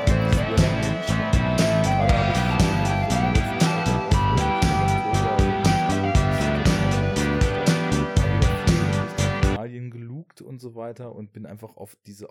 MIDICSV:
0, 0, Header, 1, 7, 480
1, 0, Start_track
1, 0, Tempo, 505902
1, 76, Time_signature, 4, 2, 24, 8
1, 9073, End_track
2, 0, Start_track
2, 0, Title_t, "Overdriven electric guitar"
2, 0, Program_c, 0, 29
2, 0, Note_on_c, 0, 74, 82
2, 105, Note_off_c, 0, 74, 0
2, 113, Note_on_c, 0, 72, 100
2, 341, Note_off_c, 0, 72, 0
2, 351, Note_on_c, 0, 76, 91
2, 1522, Note_off_c, 0, 76, 0
2, 1533, Note_on_c, 0, 76, 93
2, 1766, Note_off_c, 0, 76, 0
2, 1770, Note_on_c, 0, 79, 82
2, 1901, Note_off_c, 0, 79, 0
2, 1901, Note_on_c, 0, 77, 87
2, 2253, Note_off_c, 0, 77, 0
2, 2257, Note_on_c, 0, 79, 89
2, 2375, Note_off_c, 0, 79, 0
2, 2375, Note_on_c, 0, 81, 90
2, 2489, Note_off_c, 0, 81, 0
2, 2504, Note_on_c, 0, 81, 101
2, 2714, Note_off_c, 0, 81, 0
2, 2748, Note_on_c, 0, 79, 94
2, 2867, Note_off_c, 0, 79, 0
2, 2867, Note_on_c, 0, 77, 99
2, 2971, Note_off_c, 0, 77, 0
2, 2990, Note_on_c, 0, 79, 96
2, 3467, Note_off_c, 0, 79, 0
2, 3477, Note_on_c, 0, 81, 102
2, 3926, Note_off_c, 0, 81, 0
2, 3930, Note_on_c, 0, 83, 111
2, 4169, Note_off_c, 0, 83, 0
2, 4180, Note_on_c, 0, 79, 92
2, 5370, Note_off_c, 0, 79, 0
2, 5381, Note_on_c, 0, 79, 89
2, 5592, Note_off_c, 0, 79, 0
2, 5618, Note_on_c, 0, 76, 80
2, 5726, Note_off_c, 0, 76, 0
2, 5726, Note_on_c, 0, 77, 86
2, 5843, Note_off_c, 0, 77, 0
2, 5847, Note_on_c, 0, 76, 106
2, 6081, Note_off_c, 0, 76, 0
2, 6093, Note_on_c, 0, 76, 87
2, 6207, Note_off_c, 0, 76, 0
2, 6209, Note_on_c, 0, 74, 84
2, 6325, Note_off_c, 0, 74, 0
2, 6342, Note_on_c, 0, 74, 90
2, 6552, Note_off_c, 0, 74, 0
2, 6581, Note_on_c, 0, 71, 84
2, 9073, Note_off_c, 0, 71, 0
2, 9073, End_track
3, 0, Start_track
3, 0, Title_t, "Analog synth pad"
3, 0, Program_c, 1, 89
3, 0, Note_on_c, 1, 69, 80
3, 0, Note_on_c, 1, 83, 81
3, 1958, Note_off_c, 1, 69, 0
3, 2004, Note_on_c, 1, 71, 68
3, 2008, Note_on_c, 1, 67, 74
3, 3880, Note_off_c, 1, 83, 0
3, 3914, Note_on_c, 1, 81, 87
3, 5814, Note_off_c, 1, 81, 0
3, 5834, Note_on_c, 1, 83, 86
3, 5835, Note_on_c, 1, 74, 68
3, 9073, Note_off_c, 1, 67, 0
3, 9073, Note_off_c, 1, 71, 0
3, 9073, Note_off_c, 1, 74, 0
3, 9073, Note_off_c, 1, 83, 0
3, 9073, End_track
4, 0, Start_track
4, 0, Title_t, "Overdriven electric guitar"
4, 0, Program_c, 2, 29
4, 312, Note_on_c, 2, 69, 101
4, 554, Note_off_c, 2, 69, 0
4, 565, Note_on_c, 2, 69, 70
4, 873, Note_off_c, 2, 69, 0
4, 1278, Note_on_c, 2, 69, 95
4, 1508, Note_off_c, 2, 69, 0
4, 1520, Note_on_c, 2, 69, 70
4, 1830, Note_off_c, 2, 69, 0
4, 2226, Note_on_c, 2, 55, 70
4, 2445, Note_off_c, 2, 55, 0
4, 3188, Note_on_c, 2, 55, 79
4, 3412, Note_off_c, 2, 55, 0
4, 4162, Note_on_c, 2, 55, 79
4, 4377, Note_off_c, 2, 55, 0
4, 5120, Note_on_c, 2, 55, 74
4, 5342, Note_off_c, 2, 55, 0
4, 6312, Note_on_c, 2, 67, 77
4, 6625, Note_off_c, 2, 67, 0
4, 9073, End_track
5, 0, Start_track
5, 0, Title_t, "Clean electric guitar"
5, 0, Program_c, 3, 27
5, 70, Note_on_c, 3, 45, 90
5, 76, Note_on_c, 3, 52, 101
5, 84, Note_on_c, 3, 60, 95
5, 93, Note_on_c, 3, 59, 92
5, 98, Note_on_c, 3, 64, 102
5, 313, Note_off_c, 3, 64, 0
5, 317, Note_on_c, 3, 64, 69
5, 325, Note_off_c, 3, 59, 0
5, 329, Note_on_c, 3, 59, 63
5, 334, Note_off_c, 3, 60, 0
5, 345, Note_on_c, 3, 60, 58
5, 548, Note_off_c, 3, 52, 0
5, 550, Note_off_c, 3, 60, 0
5, 552, Note_on_c, 3, 52, 78
5, 553, Note_off_c, 3, 45, 0
5, 561, Note_on_c, 3, 60, 77
5, 571, Note_off_c, 3, 59, 0
5, 575, Note_on_c, 3, 59, 83
5, 579, Note_off_c, 3, 64, 0
5, 583, Note_on_c, 3, 64, 93
5, 1031, Note_on_c, 3, 45, 86
5, 1036, Note_off_c, 3, 60, 0
5, 1038, Note_off_c, 3, 52, 0
5, 1041, Note_on_c, 3, 52, 101
5, 1048, Note_on_c, 3, 60, 102
5, 1052, Note_off_c, 3, 59, 0
5, 1055, Note_on_c, 3, 59, 110
5, 1062, Note_off_c, 3, 64, 0
5, 1066, Note_on_c, 3, 64, 106
5, 1260, Note_off_c, 3, 64, 0
5, 1264, Note_on_c, 3, 64, 67
5, 1274, Note_off_c, 3, 59, 0
5, 1278, Note_on_c, 3, 59, 62
5, 1286, Note_off_c, 3, 60, 0
5, 1298, Note_on_c, 3, 60, 58
5, 1498, Note_off_c, 3, 52, 0
5, 1502, Note_on_c, 3, 52, 74
5, 1504, Note_off_c, 3, 60, 0
5, 1513, Note_off_c, 3, 45, 0
5, 1516, Note_on_c, 3, 60, 65
5, 1522, Note_off_c, 3, 59, 0
5, 1526, Note_on_c, 3, 59, 77
5, 1531, Note_off_c, 3, 64, 0
5, 1534, Note_on_c, 3, 64, 73
5, 1740, Note_off_c, 3, 64, 0
5, 1744, Note_on_c, 3, 64, 64
5, 1756, Note_off_c, 3, 59, 0
5, 1759, Note_on_c, 3, 59, 64
5, 1763, Note_off_c, 3, 60, 0
5, 1775, Note_on_c, 3, 60, 59
5, 1980, Note_off_c, 3, 52, 0
5, 1983, Note_on_c, 3, 55, 101
5, 1989, Note_off_c, 3, 60, 0
5, 1993, Note_off_c, 3, 59, 0
5, 1993, Note_on_c, 3, 59, 89
5, 2002, Note_off_c, 3, 64, 0
5, 2002, Note_on_c, 3, 64, 101
5, 2014, Note_on_c, 3, 67, 92
5, 2221, Note_off_c, 3, 67, 0
5, 2225, Note_on_c, 3, 67, 75
5, 2237, Note_off_c, 3, 64, 0
5, 2241, Note_on_c, 3, 64, 68
5, 2253, Note_off_c, 3, 59, 0
5, 2257, Note_on_c, 3, 59, 61
5, 2458, Note_off_c, 3, 55, 0
5, 2462, Note_on_c, 3, 55, 79
5, 2467, Note_off_c, 3, 59, 0
5, 2471, Note_on_c, 3, 59, 83
5, 2481, Note_off_c, 3, 64, 0
5, 2485, Note_on_c, 3, 64, 88
5, 2488, Note_off_c, 3, 67, 0
5, 2491, Note_on_c, 3, 67, 85
5, 2927, Note_off_c, 3, 55, 0
5, 2931, Note_on_c, 3, 55, 106
5, 2939, Note_off_c, 3, 59, 0
5, 2940, Note_off_c, 3, 64, 0
5, 2943, Note_on_c, 3, 59, 94
5, 2951, Note_on_c, 3, 64, 102
5, 2958, Note_off_c, 3, 67, 0
5, 2962, Note_on_c, 3, 67, 108
5, 3167, Note_off_c, 3, 67, 0
5, 3170, Note_on_c, 3, 67, 61
5, 3179, Note_off_c, 3, 64, 0
5, 3190, Note_on_c, 3, 64, 53
5, 3196, Note_off_c, 3, 59, 0
5, 3199, Note_on_c, 3, 59, 56
5, 3406, Note_off_c, 3, 55, 0
5, 3410, Note_on_c, 3, 55, 69
5, 3417, Note_off_c, 3, 59, 0
5, 3420, Note_off_c, 3, 64, 0
5, 3421, Note_on_c, 3, 59, 72
5, 3431, Note_on_c, 3, 64, 74
5, 3439, Note_off_c, 3, 67, 0
5, 3443, Note_on_c, 3, 67, 79
5, 3654, Note_off_c, 3, 67, 0
5, 3657, Note_on_c, 3, 67, 61
5, 3669, Note_off_c, 3, 64, 0
5, 3681, Note_on_c, 3, 64, 64
5, 3686, Note_off_c, 3, 59, 0
5, 3690, Note_on_c, 3, 59, 57
5, 3892, Note_off_c, 3, 55, 0
5, 3895, Note_on_c, 3, 55, 94
5, 3900, Note_off_c, 3, 59, 0
5, 3903, Note_on_c, 3, 59, 90
5, 3905, Note_off_c, 3, 64, 0
5, 3916, Note_on_c, 3, 64, 109
5, 3922, Note_off_c, 3, 67, 0
5, 3926, Note_on_c, 3, 67, 109
5, 4134, Note_off_c, 3, 67, 0
5, 4138, Note_on_c, 3, 67, 68
5, 4140, Note_off_c, 3, 64, 0
5, 4152, Note_on_c, 3, 64, 62
5, 4166, Note_off_c, 3, 59, 0
5, 4169, Note_on_c, 3, 59, 56
5, 4377, Note_off_c, 3, 55, 0
5, 4380, Note_on_c, 3, 55, 83
5, 4389, Note_off_c, 3, 59, 0
5, 4390, Note_off_c, 3, 64, 0
5, 4393, Note_on_c, 3, 59, 83
5, 4402, Note_on_c, 3, 64, 84
5, 4408, Note_off_c, 3, 67, 0
5, 4412, Note_on_c, 3, 67, 80
5, 4849, Note_off_c, 3, 55, 0
5, 4853, Note_on_c, 3, 55, 97
5, 4864, Note_off_c, 3, 59, 0
5, 4868, Note_on_c, 3, 59, 109
5, 4870, Note_off_c, 3, 64, 0
5, 4881, Note_on_c, 3, 64, 102
5, 4885, Note_off_c, 3, 67, 0
5, 4889, Note_on_c, 3, 67, 116
5, 5094, Note_off_c, 3, 67, 0
5, 5098, Note_on_c, 3, 67, 63
5, 5101, Note_off_c, 3, 64, 0
5, 5113, Note_on_c, 3, 64, 55
5, 5130, Note_off_c, 3, 59, 0
5, 5134, Note_on_c, 3, 59, 56
5, 5334, Note_off_c, 3, 55, 0
5, 5338, Note_on_c, 3, 55, 70
5, 5349, Note_off_c, 3, 64, 0
5, 5351, Note_off_c, 3, 59, 0
5, 5355, Note_on_c, 3, 59, 77
5, 5360, Note_on_c, 3, 64, 72
5, 5365, Note_off_c, 3, 67, 0
5, 5369, Note_on_c, 3, 67, 77
5, 5579, Note_off_c, 3, 67, 0
5, 5583, Note_on_c, 3, 67, 68
5, 5592, Note_off_c, 3, 64, 0
5, 5604, Note_on_c, 3, 64, 67
5, 5612, Note_off_c, 3, 59, 0
5, 5616, Note_on_c, 3, 59, 56
5, 5825, Note_off_c, 3, 64, 0
5, 5825, Note_on_c, 3, 43, 99
5, 5832, Note_off_c, 3, 55, 0
5, 5834, Note_on_c, 3, 50, 88
5, 5836, Note_on_c, 3, 55, 106
5, 5842, Note_off_c, 3, 59, 0
5, 5846, Note_on_c, 3, 59, 97
5, 5849, Note_on_c, 3, 62, 100
5, 5852, Note_off_c, 3, 67, 0
5, 5856, Note_on_c, 3, 67, 106
5, 6065, Note_off_c, 3, 67, 0
5, 6068, Note_on_c, 3, 67, 70
5, 6081, Note_off_c, 3, 62, 0
5, 6085, Note_off_c, 3, 59, 0
5, 6085, Note_on_c, 3, 62, 67
5, 6089, Note_on_c, 3, 59, 62
5, 6098, Note_off_c, 3, 55, 0
5, 6102, Note_on_c, 3, 55, 64
5, 6310, Note_off_c, 3, 55, 0
5, 6314, Note_off_c, 3, 50, 0
5, 6314, Note_on_c, 3, 55, 74
5, 6323, Note_off_c, 3, 59, 0
5, 6327, Note_on_c, 3, 59, 91
5, 6330, Note_off_c, 3, 62, 0
5, 6334, Note_on_c, 3, 62, 86
5, 6347, Note_off_c, 3, 67, 0
5, 6351, Note_on_c, 3, 67, 92
5, 6789, Note_off_c, 3, 43, 0
5, 6792, Note_on_c, 3, 43, 98
5, 6798, Note_off_c, 3, 55, 0
5, 6801, Note_on_c, 3, 50, 104
5, 6810, Note_off_c, 3, 59, 0
5, 6810, Note_off_c, 3, 62, 0
5, 6810, Note_on_c, 3, 55, 106
5, 6814, Note_off_c, 3, 67, 0
5, 6814, Note_on_c, 3, 59, 106
5, 6822, Note_on_c, 3, 62, 111
5, 6825, Note_on_c, 3, 67, 107
5, 7017, Note_off_c, 3, 67, 0
5, 7028, Note_on_c, 3, 67, 65
5, 7031, Note_off_c, 3, 62, 0
5, 7043, Note_on_c, 3, 62, 67
5, 7048, Note_off_c, 3, 55, 0
5, 7048, Note_off_c, 3, 59, 0
5, 7052, Note_on_c, 3, 59, 56
5, 7059, Note_on_c, 3, 55, 57
5, 7261, Note_off_c, 3, 55, 0
5, 7273, Note_off_c, 3, 43, 0
5, 7273, Note_on_c, 3, 55, 75
5, 7277, Note_off_c, 3, 50, 0
5, 7281, Note_off_c, 3, 59, 0
5, 7281, Note_off_c, 3, 62, 0
5, 7285, Note_on_c, 3, 59, 75
5, 7292, Note_off_c, 3, 67, 0
5, 7292, Note_on_c, 3, 62, 78
5, 7304, Note_on_c, 3, 67, 77
5, 7497, Note_off_c, 3, 67, 0
5, 7509, Note_on_c, 3, 67, 79
5, 7514, Note_off_c, 3, 62, 0
5, 7526, Note_on_c, 3, 62, 62
5, 7529, Note_off_c, 3, 59, 0
5, 7531, Note_off_c, 3, 55, 0
5, 7533, Note_on_c, 3, 59, 63
5, 7542, Note_on_c, 3, 55, 65
5, 7753, Note_off_c, 3, 55, 0
5, 7754, Note_on_c, 3, 43, 104
5, 7762, Note_on_c, 3, 50, 92
5, 7763, Note_off_c, 3, 59, 0
5, 7765, Note_on_c, 3, 55, 95
5, 7766, Note_off_c, 3, 62, 0
5, 7774, Note_on_c, 3, 59, 105
5, 7775, Note_off_c, 3, 67, 0
5, 7777, Note_on_c, 3, 62, 106
5, 7786, Note_on_c, 3, 67, 97
5, 7980, Note_off_c, 3, 67, 0
5, 7990, Note_off_c, 3, 62, 0
5, 7992, Note_on_c, 3, 67, 73
5, 8001, Note_off_c, 3, 59, 0
5, 8001, Note_on_c, 3, 62, 70
5, 8012, Note_off_c, 3, 55, 0
5, 8012, Note_on_c, 3, 59, 61
5, 8024, Note_on_c, 3, 55, 61
5, 8222, Note_off_c, 3, 55, 0
5, 8232, Note_off_c, 3, 59, 0
5, 8233, Note_off_c, 3, 43, 0
5, 8233, Note_on_c, 3, 55, 72
5, 8237, Note_off_c, 3, 50, 0
5, 8243, Note_off_c, 3, 62, 0
5, 8244, Note_on_c, 3, 59, 79
5, 8254, Note_off_c, 3, 67, 0
5, 8254, Note_on_c, 3, 62, 86
5, 8265, Note_on_c, 3, 67, 88
5, 8709, Note_on_c, 3, 43, 98
5, 8711, Note_off_c, 3, 55, 0
5, 8717, Note_off_c, 3, 59, 0
5, 8717, Note_on_c, 3, 50, 101
5, 8720, Note_off_c, 3, 62, 0
5, 8722, Note_on_c, 3, 55, 93
5, 8725, Note_off_c, 3, 67, 0
5, 8728, Note_on_c, 3, 59, 101
5, 8732, Note_on_c, 3, 62, 103
5, 8737, Note_on_c, 3, 67, 114
5, 8928, Note_off_c, 3, 67, 0
5, 8939, Note_on_c, 3, 67, 63
5, 8943, Note_off_c, 3, 62, 0
5, 8953, Note_off_c, 3, 59, 0
5, 8954, Note_on_c, 3, 62, 61
5, 8961, Note_off_c, 3, 55, 0
5, 8965, Note_on_c, 3, 59, 58
5, 8972, Note_on_c, 3, 55, 54
5, 9073, Note_off_c, 3, 43, 0
5, 9073, Note_off_c, 3, 50, 0
5, 9073, Note_off_c, 3, 55, 0
5, 9073, Note_off_c, 3, 59, 0
5, 9073, Note_off_c, 3, 62, 0
5, 9073, Note_off_c, 3, 67, 0
5, 9073, End_track
6, 0, Start_track
6, 0, Title_t, "Picked electric bass"
6, 0, Program_c, 4, 34
6, 71, Note_on_c, 4, 33, 104
6, 306, Note_on_c, 4, 31, 83
6, 320, Note_off_c, 4, 33, 0
6, 404, Note_off_c, 4, 31, 0
6, 544, Note_on_c, 4, 31, 86
6, 642, Note_off_c, 4, 31, 0
6, 670, Note_on_c, 4, 33, 81
6, 860, Note_off_c, 4, 33, 0
6, 1032, Note_on_c, 4, 33, 98
6, 1127, Note_off_c, 4, 33, 0
6, 1268, Note_on_c, 4, 35, 84
6, 1487, Note_off_c, 4, 35, 0
6, 1509, Note_on_c, 4, 33, 89
6, 1728, Note_off_c, 4, 33, 0
6, 1753, Note_on_c, 4, 31, 77
6, 1970, Note_off_c, 4, 31, 0
6, 1985, Note_on_c, 4, 31, 88
6, 2177, Note_off_c, 4, 31, 0
6, 2232, Note_on_c, 4, 35, 82
6, 2421, Note_off_c, 4, 35, 0
6, 2462, Note_on_c, 4, 43, 84
6, 2561, Note_off_c, 4, 43, 0
6, 2589, Note_on_c, 4, 31, 77
6, 2873, Note_off_c, 4, 31, 0
6, 2944, Note_on_c, 4, 35, 87
6, 3136, Note_off_c, 4, 35, 0
6, 3666, Note_on_c, 4, 35, 83
6, 3764, Note_off_c, 4, 35, 0
6, 3904, Note_on_c, 4, 31, 108
6, 4149, Note_off_c, 4, 31, 0
6, 4149, Note_on_c, 4, 38, 83
6, 4246, Note_off_c, 4, 38, 0
6, 4388, Note_on_c, 4, 38, 86
6, 4485, Note_off_c, 4, 38, 0
6, 4509, Note_on_c, 4, 31, 82
6, 4699, Note_off_c, 4, 31, 0
6, 4869, Note_on_c, 4, 31, 106
6, 4965, Note_off_c, 4, 31, 0
6, 5112, Note_on_c, 4, 43, 86
6, 5207, Note_off_c, 4, 43, 0
6, 5352, Note_on_c, 4, 31, 105
6, 5447, Note_off_c, 4, 31, 0
6, 5589, Note_on_c, 4, 43, 94
6, 5779, Note_off_c, 4, 43, 0
6, 5833, Note_on_c, 4, 31, 98
6, 6021, Note_off_c, 4, 31, 0
6, 6071, Note_on_c, 4, 38, 88
6, 6260, Note_off_c, 4, 38, 0
6, 6315, Note_on_c, 4, 43, 91
6, 6409, Note_off_c, 4, 43, 0
6, 6441, Note_on_c, 4, 31, 80
6, 6719, Note_off_c, 4, 31, 0
6, 6798, Note_on_c, 4, 38, 89
6, 6984, Note_off_c, 4, 38, 0
6, 7513, Note_on_c, 4, 38, 90
6, 7607, Note_off_c, 4, 38, 0
6, 7748, Note_on_c, 4, 31, 103
6, 7989, Note_off_c, 4, 31, 0
6, 7989, Note_on_c, 4, 28, 80
6, 8084, Note_off_c, 4, 28, 0
6, 8228, Note_on_c, 4, 28, 85
6, 8324, Note_off_c, 4, 28, 0
6, 8353, Note_on_c, 4, 31, 81
6, 8541, Note_off_c, 4, 31, 0
6, 8715, Note_on_c, 4, 31, 92
6, 8808, Note_off_c, 4, 31, 0
6, 8947, Note_on_c, 4, 43, 83
6, 9043, Note_off_c, 4, 43, 0
6, 9073, End_track
7, 0, Start_track
7, 0, Title_t, "Drums"
7, 67, Note_on_c, 9, 42, 80
7, 69, Note_on_c, 9, 36, 99
7, 162, Note_off_c, 9, 42, 0
7, 164, Note_off_c, 9, 36, 0
7, 309, Note_on_c, 9, 36, 75
7, 311, Note_on_c, 9, 42, 69
7, 404, Note_off_c, 9, 36, 0
7, 406, Note_off_c, 9, 42, 0
7, 545, Note_on_c, 9, 42, 94
7, 545, Note_on_c, 9, 54, 115
7, 547, Note_on_c, 9, 36, 85
7, 555, Note_on_c, 9, 38, 113
7, 640, Note_off_c, 9, 42, 0
7, 640, Note_off_c, 9, 54, 0
7, 642, Note_off_c, 9, 36, 0
7, 650, Note_off_c, 9, 38, 0
7, 784, Note_on_c, 9, 42, 65
7, 879, Note_off_c, 9, 42, 0
7, 1019, Note_on_c, 9, 42, 83
7, 1113, Note_off_c, 9, 42, 0
7, 1261, Note_on_c, 9, 42, 68
7, 1264, Note_on_c, 9, 36, 87
7, 1355, Note_off_c, 9, 42, 0
7, 1359, Note_off_c, 9, 36, 0
7, 1498, Note_on_c, 9, 42, 81
7, 1498, Note_on_c, 9, 54, 105
7, 1508, Note_on_c, 9, 38, 94
7, 1593, Note_off_c, 9, 42, 0
7, 1593, Note_off_c, 9, 54, 0
7, 1603, Note_off_c, 9, 38, 0
7, 1743, Note_on_c, 9, 42, 70
7, 1838, Note_off_c, 9, 42, 0
7, 1986, Note_on_c, 9, 36, 94
7, 1986, Note_on_c, 9, 49, 88
7, 2081, Note_off_c, 9, 36, 0
7, 2081, Note_off_c, 9, 49, 0
7, 2227, Note_on_c, 9, 42, 74
7, 2322, Note_off_c, 9, 42, 0
7, 2463, Note_on_c, 9, 36, 83
7, 2463, Note_on_c, 9, 42, 94
7, 2463, Note_on_c, 9, 54, 113
7, 2473, Note_on_c, 9, 38, 108
7, 2557, Note_off_c, 9, 42, 0
7, 2557, Note_off_c, 9, 54, 0
7, 2558, Note_off_c, 9, 36, 0
7, 2568, Note_off_c, 9, 38, 0
7, 2704, Note_on_c, 9, 42, 69
7, 2799, Note_off_c, 9, 42, 0
7, 2941, Note_on_c, 9, 42, 96
7, 3036, Note_off_c, 9, 42, 0
7, 3180, Note_on_c, 9, 42, 73
7, 3183, Note_on_c, 9, 36, 88
7, 3275, Note_off_c, 9, 42, 0
7, 3277, Note_off_c, 9, 36, 0
7, 3417, Note_on_c, 9, 42, 93
7, 3417, Note_on_c, 9, 54, 96
7, 3427, Note_on_c, 9, 38, 97
7, 3512, Note_off_c, 9, 42, 0
7, 3512, Note_off_c, 9, 54, 0
7, 3522, Note_off_c, 9, 38, 0
7, 3659, Note_on_c, 9, 42, 77
7, 3754, Note_off_c, 9, 42, 0
7, 3902, Note_on_c, 9, 42, 90
7, 3906, Note_on_c, 9, 36, 96
7, 3997, Note_off_c, 9, 42, 0
7, 4001, Note_off_c, 9, 36, 0
7, 4150, Note_on_c, 9, 42, 73
7, 4245, Note_off_c, 9, 42, 0
7, 4383, Note_on_c, 9, 42, 90
7, 4383, Note_on_c, 9, 54, 109
7, 4388, Note_on_c, 9, 36, 86
7, 4394, Note_on_c, 9, 38, 112
7, 4478, Note_off_c, 9, 42, 0
7, 4478, Note_off_c, 9, 54, 0
7, 4483, Note_off_c, 9, 36, 0
7, 4489, Note_off_c, 9, 38, 0
7, 4630, Note_on_c, 9, 42, 65
7, 4725, Note_off_c, 9, 42, 0
7, 4878, Note_on_c, 9, 42, 82
7, 4973, Note_off_c, 9, 42, 0
7, 5113, Note_on_c, 9, 36, 84
7, 5114, Note_on_c, 9, 42, 71
7, 5208, Note_off_c, 9, 36, 0
7, 5209, Note_off_c, 9, 42, 0
7, 5356, Note_on_c, 9, 42, 80
7, 5356, Note_on_c, 9, 54, 108
7, 5367, Note_on_c, 9, 38, 101
7, 5451, Note_off_c, 9, 42, 0
7, 5451, Note_off_c, 9, 54, 0
7, 5462, Note_off_c, 9, 38, 0
7, 5595, Note_on_c, 9, 42, 70
7, 5690, Note_off_c, 9, 42, 0
7, 5835, Note_on_c, 9, 36, 98
7, 5838, Note_on_c, 9, 42, 77
7, 5930, Note_off_c, 9, 36, 0
7, 5933, Note_off_c, 9, 42, 0
7, 6080, Note_on_c, 9, 42, 66
7, 6175, Note_off_c, 9, 42, 0
7, 6314, Note_on_c, 9, 36, 85
7, 6319, Note_on_c, 9, 42, 90
7, 6319, Note_on_c, 9, 54, 114
7, 6329, Note_on_c, 9, 38, 106
7, 6409, Note_off_c, 9, 36, 0
7, 6414, Note_off_c, 9, 42, 0
7, 6414, Note_off_c, 9, 54, 0
7, 6424, Note_off_c, 9, 38, 0
7, 6559, Note_on_c, 9, 42, 70
7, 6654, Note_off_c, 9, 42, 0
7, 6794, Note_on_c, 9, 42, 95
7, 6888, Note_off_c, 9, 42, 0
7, 7033, Note_on_c, 9, 36, 89
7, 7035, Note_on_c, 9, 42, 76
7, 7128, Note_off_c, 9, 36, 0
7, 7130, Note_off_c, 9, 42, 0
7, 7272, Note_on_c, 9, 42, 93
7, 7272, Note_on_c, 9, 54, 103
7, 7282, Note_on_c, 9, 38, 94
7, 7367, Note_off_c, 9, 42, 0
7, 7367, Note_off_c, 9, 54, 0
7, 7377, Note_off_c, 9, 38, 0
7, 7513, Note_on_c, 9, 42, 79
7, 7608, Note_off_c, 9, 42, 0
7, 7747, Note_on_c, 9, 42, 93
7, 7750, Note_on_c, 9, 36, 103
7, 7842, Note_off_c, 9, 42, 0
7, 7845, Note_off_c, 9, 36, 0
7, 7990, Note_on_c, 9, 36, 85
7, 7992, Note_on_c, 9, 42, 76
7, 8085, Note_off_c, 9, 36, 0
7, 8087, Note_off_c, 9, 42, 0
7, 8230, Note_on_c, 9, 36, 81
7, 8232, Note_on_c, 9, 42, 100
7, 8232, Note_on_c, 9, 54, 108
7, 8242, Note_on_c, 9, 38, 115
7, 8324, Note_off_c, 9, 36, 0
7, 8327, Note_off_c, 9, 42, 0
7, 8327, Note_off_c, 9, 54, 0
7, 8337, Note_off_c, 9, 38, 0
7, 8469, Note_on_c, 9, 42, 70
7, 8564, Note_off_c, 9, 42, 0
7, 8712, Note_on_c, 9, 42, 92
7, 8807, Note_off_c, 9, 42, 0
7, 8947, Note_on_c, 9, 36, 88
7, 8952, Note_on_c, 9, 42, 74
7, 9042, Note_off_c, 9, 36, 0
7, 9047, Note_off_c, 9, 42, 0
7, 9073, End_track
0, 0, End_of_file